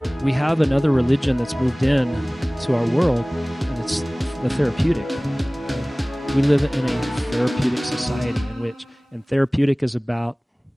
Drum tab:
HH |xx-xxx-xxx-xxx-x|xx-xxx-xxx-xxx-x|xxoxxxoxxxoxxxox|xxoxxxox--------|
SH |----------------|----------------|----------------|xxxxxxxx--------|
SD |o---o---o---o---|o---o---o---o-o-|o-o-o-o-o-oooooo|oooooo--o-------|
BD |o---o---o---o---|o---o---o---o---|o---o---o---o---|o-------o-------|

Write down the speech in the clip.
we have another religion that's moved in to our world, and it's the therapeutic. We live in a therapeutic society in which, and therapeutic is about